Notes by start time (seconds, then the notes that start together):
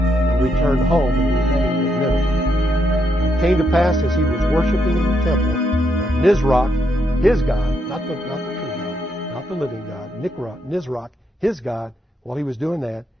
Already playing: A#1 F3 C4 D#4 G#4 D#5
0.52 F1
1.25 G#1
2.09 G1
2.46 G#1 G#3
2.51 B3
2.83 B4
3.18 B1
3.67 D2
4.39 G#1
5.12 B1
5.72 D#2
6.09 D2
6.33 F1 F3
6.40 C4
6.47 D#4
6.55 G#4
6.62 D#5